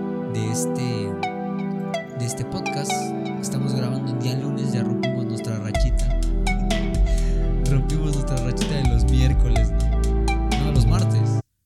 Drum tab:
HH |--------|--------|--------|xxxxxxx-|
SD |--------|--------|--------|----o---|
BD |--------|--------|--------|o----o--|

HH |xxxxxxx-|xxxxxxx-|
SD |----o---|----o---|
BD |-----o-o|o----o--|